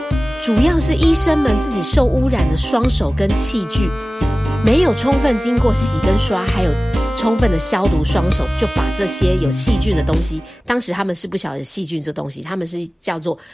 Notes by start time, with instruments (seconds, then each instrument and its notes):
0.11 clean electric guitar C3, tenor saxophone D#4, kick, closed hi-hat
0.56 fingered electric bass C2, clean electric guitar D3 C4 D#4 G4 C5, kick, closed hi-hat
0.80 clean electric guitar D3 C4 D#4 G4 C5, closed hi-hat
1.02 tenor saxophone G4, kick, cross-stick, closed hi-hat
1.47 clean electric guitar C4 D#4 G4 C5, kick, closed hi-hat
1.71 clean electric guitar C4 D#4 G4 C5, closed hi-hat
1.93 fingered electric bass C2, kick, closed hi-hat
2.17 clean electric guitar C3
2.39 fingered electric bass C2, clean electric guitar A#2 C4 D#4 G4 C5, kick, closed hi-hat
2.62 clean electric guitar C4 D#4 G4 C5, closed hi-hat
2.83 fingered electric bass D2, kick, cross-stick, closed hi-hat
3.29 tenor saxophone A3, clean electric guitar C4 D#4 G4 C5, kick, open hi-hat
3.53 closed hi-hat
3.75 clean electric guitar C3, kick, closed hi-hat
4.21 fingered electric bass G1, clean electric guitar D3 A#3 D4 G4 A#4, kick, closed hi-hat
4.45 clean electric guitar D3 A#3 D4 G4 A#4, closed hi-hat
4.66 tenor saxophone A#3, kick, cross-stick, closed hi-hat
5.12 clean electric guitar A#3 D4 G4 A#4, kick, closed hi-hat
5.35 closed hi-hat
5.57 fingered electric bass G1, tenor saxophone C4, kick, closed hi-hat
5.81 clean electric guitar A#2
6.03 fingered electric bass G1, clean electric guitar G2 A#3 D4 G4 A#4, kick, closed hi-hat
6.26 tenor saxophone A#3, closed hi-hat
6.47 fingered electric bass A1, kick, cross-stick, closed hi-hat
6.93 clean electric guitar A#3 D4 G4 A#4, tenor saxophone C4, kick, open hi-hat
7.17 clean electric guitar A#3 D4 G4 A#4, closed hi-hat
7.39 clean electric guitar C3, tenor saxophone D4, kick, closed hi-hat
7.85 fingered electric bass C2, clean electric guitar D3 C4 D#4 G4 C5, kick, closed hi-hat
8.09 clean electric guitar D3 C4 D#4 G4 C5, tenor saxophone D#4, closed hi-hat
8.30 kick, cross-stick, closed hi-hat
8.76 clean electric guitar C4 D#4 G4 C5, kick, closed hi-hat
8.99 clean electric guitar C4 D#4 G4 C5, closed hi-hat
9.21 fingered electric bass C3, kick, closed hi-hat
9.45 clean electric guitar C3
9.67 fingered electric bass C2, clean electric guitar A#2 C4 D#4 G4 C5, kick, cross-stick, closed hi-hat
9.90 clean electric guitar C4 D#4 G4 C5, closed hi-hat
10.12 kick, snare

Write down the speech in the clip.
主要是医生们自己受污染的双手跟器具，没有充分经过洗跟刷，还有。”充分的消毒双手，就把这些有细菌的东西，当时他们是不晓得细菌这东西，他们是叫做